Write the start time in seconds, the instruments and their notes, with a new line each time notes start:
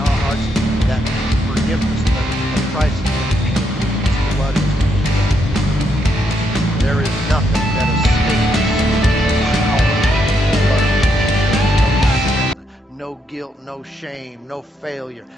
0.05 fingered electric bass D1, overdriven electric guitar D2 A2 D3, kick, ride
0.31 overdriven electric guitar D2 A2, ride
0.56 fingered electric bass D1, overdriven electric guitar D2 A2, snare, ride
0.81 fingered electric bass D1, overdriven electric guitar D2 A2, kick, ride
1.05 fingered electric bass D1, overdriven electric guitar D2 A2 D3, ride
1.31 fingered electric bass C2, overdriven electric guitar D2 A2, kick, ride
1.56 fingered electric bass D1, overdriven electric guitar D2 A2, snare, ride
1.81 fingered electric bass D1, overdriven electric guitar D2 A2, ride
2.06 fingered electric bass C2, overdriven electric guitar C3 G3 C4, kick, ride
2.31 overdriven electric guitar C3 G3 C4, ride
2.56 fingered electric bass C2, overdriven electric guitar C3 G3, snare, ride
2.81 fingered electric bass C2, overdriven electric guitar C3 G3, kick, ride
3.05 fingered electric bass C2, overdriven electric guitar C3 G3 C4, ride
3.31 fingered electric bass A1, overdriven electric guitar C3 G3, kick, ride
3.55 fingered electric bass C2, overdriven electric guitar C3 G3, snare, ride
3.80 fingered electric bass A1, overdriven electric guitar C3 G3, ride
4.05 fingered electric bass G1, overdriven electric guitar G2 D3 G3, kick, ride
4.31 overdriven electric guitar G2 D3, ride
4.56 fingered electric bass G1, overdriven electric guitar G2 D3, snare, ride
4.81 fingered electric bass G1, overdriven electric guitar G2 D3, kick, ride
5.06 fingered electric bass G1, overdriven electric guitar G2 D3 G3, ride
5.31 fingered electric bass E1, overdriven electric guitar G2 D3, kick, ride
5.55 fingered electric bass G1, overdriven electric guitar G2 D3, snare, ride
5.69 snare
5.80 fingered electric bass B1, overdriven electric guitar G2 D3, ride
6.05 fingered electric bass A1, overdriven electric guitar A2 E3 A3, kick, ride
6.30 overdriven electric guitar A2 E3 A3, ride
6.55 fingered electric bass A1, overdriven electric guitar A2 E3, snare, ride
6.80 fingered electric bass A1, overdriven electric guitar A2 E3, kick, ride
7.04 fingered electric bass A1, overdriven electric guitar A2 E3 A3, ride
7.30 fingered electric bass G1, overdriven electric guitar A2 E3, kick, ride
7.55 fingered electric bass A1, overdriven electric guitar A2 E3, lead electric guitar E5 A5, snare, ride
7.79 fingered electric bass C#2, overdriven electric guitar A2 E3, ride
8.03 fingered electric bass D1, distorted electric guitar D2 A2 D3 A3 F#4, overdriven electric guitar D2 A2, tonewheel organ D4 A4 E5, lead electric guitar D5 F#5, kick, ride
8.08 overdriven electric guitar D3
8.28 fingered electric bass D1, lead electric guitar D5 F#5, ride
8.54 fingered electric bass D1, lead electric guitar A4 E5, snare, ride
8.77 fingered electric bass D1, distorted electric guitar D2 A2 D3 A3 F#4, ride
8.92 snare
9.03 fingered electric bass D1, lead electric guitar A4 D5, kick, ride
9.29 fingered electric bass D1, ride
9.42 lead electric guitar D5 F#5
9.52 fingered electric bass A1, distorted electric guitar D2 A2 D3 A3 F#4, snare, ride
9.77 overdriven electric guitar A2 D3, lead electric guitar A4 D5, kick, ride
9.81 overdriven electric guitar D2
10.01 fingered electric bass G1, distorted electric guitar G2 D3 G3 B3 D4 G4, overdriven electric guitar G2 D3, tonewheel organ G3, lead electric guitar B4 E5, kick, ride
10.06 overdriven electric guitar G3
10.28 fingered electric bass G1, ride
10.53 fingered electric bass G1, lead electric guitar A4, snare, ride
10.60 lead electric guitar D5
10.77 distorted electric guitar G2 D3 G3 B3 D4 G4, lead electric guitar A4 D5, snare, ride
11.03 fingered electric bass G1, lead electric guitar G4 D5, kick, ride
11.27 fingered electric bass G1, ride
11.52 fingered electric bass G1, distorted electric guitar G2 D3 G3 B3 D4 G4, lead electric guitar D5 A5, snare, ride
11.75 fingered electric bass B1, overdriven electric guitar D3 G3, kick, ride
11.79 overdriven electric guitar G2
12.01 fingered electric bass C2, overdriven electric guitar C3 G3 C4, distorted electric guitar C3 G3 C4 E4 G4 C5, tonewheel organ C4 G4 D5, lead electric guitar E5 G5, kick, crash
12.27 fingered electric bass C2, lead electric guitar E5 G5, ride